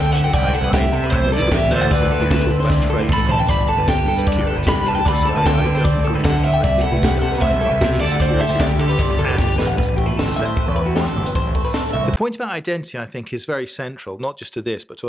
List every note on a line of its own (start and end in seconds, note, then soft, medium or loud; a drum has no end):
0.00 0.31 A2 medium
0.00 0.25 D3 medium
0.00 0.33 D3 medium
0.00 0.91 G3 medium
0.00 0.53 C4 medium
0.00 0.14 G4 medium
0.00 0.13 A4 medium
0.00 0.12 G5 loud
0.13 0.23 G4 medium
0.13 0.23 C5 medium
0.13 0.34 F#5 loud
0.13 closed hi-hat medium
0.23 0.33 A4 medium
0.23 0.33 G5 medium
0.33 0.49 C2 medium
0.33 1.31 C3 medium
0.33 0.73 G4 medium
0.33 0.53 D5 medium
0.33 0.54 G5 loud
0.33 kick loud
0.33 closed hi-hat medium
0.53 1.12 E4 medium
0.53 0.63 A4 medium
0.53 0.74 F#5 medium
0.53 closed hi-hat medium
0.62 0.85 C2 medium
0.62 0.73 B4 medium
0.73 1.73 G4 medium
0.73 0.93 G4 medium
0.73 1.14 E5 medium
0.73 kick loud
0.73 snare loud
0.73 closed hi-hat medium
0.91 1.22 C3 medium
0.91 1.72 G3 medium
0.91 1.04 A4 medium
0.91 closed hi-hat medium
1.04 1.13 B4 medium
1.11 1.69 E4 medium
1.11 1.30 C5 medium
1.11 1.32 C5 medium
1.11 kick loud
1.11 closed hi-hat medium
1.21 1.29 C2 medium
1.32 1.51 B2 medium
1.32 1.42 A4 medium
1.32 1.53 D5 medium
1.32 closed hi-hat medium
1.42 1.49 C2 loud
1.42 1.52 B4 medium
1.51 1.67 A1 medium
1.51 1.71 C3 medium
1.51 1.71 G4 medium
1.51 1.71 E5 medium
1.51 kick loud
1.51 snare loud
1.51 closed hi-hat medium
1.71 2.09 D2 medium
1.71 3.29 D3 medium
1.71 2.29 G3 soft
1.71 1.92 C4 medium
1.71 2.09 G4 medium
1.71 1.81 A4 medium
1.71 3.09 A4 medium
1.71 1.90 C5 medium
1.71 closed hi-hat medium
1.81 1.91 F#5 medium
1.91 2.50 C4 medium
1.91 2.47 B4 medium
1.91 2.11 D5 medium
1.91 kick loud
1.91 closed hi-hat medium
2.10 2.71 G4 medium
2.10 2.22 A4 medium
2.10 closed hi-hat medium
2.20 2.43 D2 medium
2.20 2.31 B4 medium
2.30 4.08 G3 medium
2.30 2.50 A4 medium
2.30 kick loud
2.30 snare loud
2.30 closed hi-hat medium
2.48 2.80 D3 medium
2.48 2.89 C4 medium
2.48 2.60 B4 medium
2.48 closed hi-hat medium
2.60 2.70 C5 medium
2.60 snare soft
2.70 3.27 A2 medium
2.70 3.30 G4 medium
2.70 2.89 D5 medium
2.70 kick loud
2.70 snare medium
2.78 2.86 D2 medium
2.90 3.68 C4 medium
2.90 3.00 A4 medium
2.99 3.07 D2 medium
2.99 3.10 B4 medium
3.09 3.40 A1 medium
3.09 3.29 A4 medium
3.09 3.27 A4 medium
3.09 kick loud
3.09 mid tom medium
3.13 3.31 B5 loud
3.29 3.49 D3 medium
3.29 3.50 G4 medium
3.29 3.39 C5 medium
3.29 3.49 A5 medium
3.29 floor tom medium
3.40 3.48 G5 medium
3.48 3.64 G1 medium
3.48 5.06 G2 medium
3.48 3.89 G4 medium
3.48 3.68 D5 medium
3.48 3.68 B5 loud
3.48 kick loud
3.48 closed hi-hat medium
3.68 4.29 D4 medium
3.68 3.78 A4 medium
3.68 3.86 A5 medium
3.68 closed hi-hat medium
3.77 4.00 G1 medium
3.77 3.88 B4 medium
3.88 4.08 G4 medium
3.88 4.47 G4 medium
3.88 4.25 G5 medium
3.88 kick loud
3.88 snare loud
3.88 closed hi-hat medium
4.05 4.37 G2 medium
4.05 5.07 G3 medium
4.05 4.18 A4 medium
4.05 closed hi-hat medium
4.18 4.28 B4 medium
4.26 4.66 D4 medium
4.26 4.47 D5 medium
4.26 kick loud
4.26 closed hi-hat medium
4.36 4.44 G1 medium
4.47 5.06 D3 medium
4.47 5.09 G4 medium
4.47 4.57 A4 medium
4.47 closed hi-hat medium
4.55 4.63 G1 medium
4.55 4.66 B4 medium
4.66 4.97 C2 medium
4.66 5.04 D4 medium
4.66 4.86 G4 medium
4.66 4.88 B5 loud
4.66 kick loud
4.66 snare loud
4.66 closed hi-hat medium
4.86 4.96 B4 medium
4.86 5.04 B4 medium
4.86 5.07 A5 medium
4.86 closed hi-hat medium
4.95 5.05 G5 medium
5.05 5.21 D2 loud
5.05 6.24 D3 medium
5.05 5.65 G3 medium
5.05 5.26 C4 medium
5.05 5.25 D5 medium
5.05 5.28 B5 loud
5.05 kick loud
5.05 closed hi-hat medium
5.09 5.46 G4 medium
5.09 6.63 A4 medium
5.26 5.86 C4 medium
5.26 5.35 A4 medium
5.26 5.46 A5 medium
5.26 closed hi-hat medium
5.36 5.59 D2 medium
5.36 5.45 B4 medium
5.45 6.06 G4 medium
5.45 5.65 A4 medium
5.45 5.85 G5 medium
5.45 kick loud
5.45 snare loud
5.45 closed hi-hat loud
5.65 5.96 D3 medium
5.65 7.23 G3 medium
5.65 5.74 B4 medium
5.65 closed hi-hat medium
5.75 5.85 C5 medium
5.75 snare soft
5.84 6.83 C4 medium
5.84 6.04 D5 medium
5.84 kick loud
5.84 closed hi-hat medium
5.94 6.02 D2 medium
6.04 6.62 A2 medium
6.04 6.65 G4 medium
6.04 6.14 A4 medium
6.04 closed hi-hat medium
6.13 6.21 D2 medium
6.13 6.25 B4 medium
6.24 6.55 D3 medium
6.24 6.44 E3 medium
6.24 6.43 A4 medium
6.24 6.44 F#5 loud
6.24 kick loud
6.24 snare loud
6.24 closed hi-hat medium
6.43 6.64 D3 medium
6.43 6.53 C5 medium
6.43 6.81 E5 loud
6.43 closed hi-hat medium
6.54 6.63 G5 medium
6.63 6.79 C2 loud
6.63 7.99 C3 medium
6.63 7.04 G4 medium
6.63 6.83 D5 medium
6.63 kick loud
6.63 closed hi-hat medium
6.82 7.42 E4 medium
6.82 6.92 A4 medium
6.82 7.37 F#5 loud
6.82 closed hi-hat medium
6.92 7.15 C2 medium
6.92 7.03 B4 medium
7.03 7.22 G4 medium
7.03 7.62 G4 medium
7.03 kick loud
7.03 snare loud
7.03 closed hi-hat medium
7.22 7.54 C3 medium
7.22 7.62 G3 medium
7.22 7.32 A4 medium
7.22 closed hi-hat medium
7.32 7.42 B4 medium
7.32 snare soft
7.41 7.80 E4 medium
7.41 7.61 C5 medium
7.41 8.02 E5 loud
7.41 kick loud
7.41 closed hi-hat medium
7.52 7.60 C2 medium
7.61 8.00 G3 medium
7.61 8.02 G4 medium
7.61 7.71 A4 medium
7.61 closed hi-hat medium
7.71 7.79 C2 medium
7.71 7.81 B4 medium
7.81 7.97 C3 medium
7.81 7.99 E4 medium
7.81 8.01 G4 medium
7.81 kick loud
7.81 snare loud
7.81 closed hi-hat medium
8.00 8.39 D2 medium
8.00 8.99 D3 medium
8.00 8.59 G3 medium
8.00 8.20 C4 soft
8.00 8.39 G4 medium
8.00 8.11 A4 medium
8.00 8.98 A4 medium
8.00 8.21 D5 medium
8.00 closed hi-hat medium
8.12 8.19 F#5 medium
8.20 8.80 C4 medium
8.20 8.41 C5 medium
8.20 8.40 D5 medium
8.20 kick loud
8.20 closed hi-hat medium
8.39 8.97 G4 medium
8.39 8.50 A4 medium
8.39 8.59 E5 medium
8.39 closed hi-hat medium
8.49 8.73 D2 medium
8.49 8.59 C5 medium
8.59 9.57 G3 medium
8.59 8.79 G4 medium
8.59 8.66 D5 medium
8.59 kick loud
8.59 snare loud
8.59 closed hi-hat medium
8.79 8.94 D3 medium
8.79 8.98 C4 medium
8.79 9.55 G4 medium
8.79 8.89 A4 medium
8.79 closed hi-hat medium
8.89 8.99 B4 medium
8.98 9.07 G1 loud
8.98 9.78 G2 medium
8.98 9.09 C4 medium
8.98 9.19 D5 medium
8.98 kick loud
8.98 closed hi-hat medium
9.09 9.17 G1 medium
9.09 9.17 D4 medium
9.18 9.37 F#1 medium
9.18 9.38 D4 medium
9.18 9.29 A4 medium
9.18 closed hi-hat medium
9.29 9.37 B4 medium
9.37 9.56 G1 medium
9.37 9.76 D4 medium
9.37 9.58 G4 medium
9.37 kick loud
9.37 snare medium
9.58 9.76 A1 medium
9.58 9.98 G3 medium
9.58 9.68 B4 medium
9.58 snare medium
9.67 9.77 F#5 medium
9.77 10.09 A1 loud
9.77 11.34 A2 medium
9.77 9.96 B4 medium
9.77 kick loud
9.77 closed hi-hat medium
9.97 11.54 A3 medium
9.97 10.06 G4 medium
9.97 kick medium
9.97 closed hi-hat medium
10.06 10.17 B4 medium
10.06 closed hi-hat medium
10.17 10.33 G1 medium
10.17 10.97 C4 medium
10.17 10.37 A4 medium
10.17 snare loud
10.17 closed hi-hat medium
10.29 snare soft
10.36 10.53 A2 medium
10.36 10.77 G4 medium
10.36 10.45 E5 medium
10.36 closed hi-hat medium
10.45 10.66 C5 medium
10.45 closed hi-hat medium
10.57 11.40 B4 medium
10.57 kick loud
10.57 closed hi-hat medium
10.66 11.06 E2 medium
10.66 10.76 A4 medium
10.76 11.16 G4 medium
10.76 10.86 B4 medium
10.76 closed hi-hat medium
10.86 10.96 F#4 medium
10.96 11.75 C4 medium
10.96 11.07 G4 medium
10.96 snare loud
10.96 closed hi-hat medium
11.07 11.26 A4 medium
11.16 11.24 G1 medium
11.16 11.34 G4 medium
11.16 closed hi-hat medium
11.26 11.35 B4 medium
11.26 closed hi-hat medium
11.35 11.51 A1 medium
11.35 12.16 A2 medium
11.35 11.55 C5 medium
11.35 kick loud
11.35 closed hi-hat medium
11.55 12.16 A3 medium
11.55 11.64 A4 medium
11.55 kick medium
11.55 closed hi-hat medium
11.65 11.74 B4 medium
11.74 12.16 C4 medium
11.74 11.93 A4 medium
11.74 snare loud
11.74 closed hi-hat medium
11.93 12.02 C2 medium
11.93 12.16 F#4 medium
11.93 12.04 E5 medium
11.93 closed hi-hat medium
12.04 12.16 C2 medium
12.04 12.16 C5 medium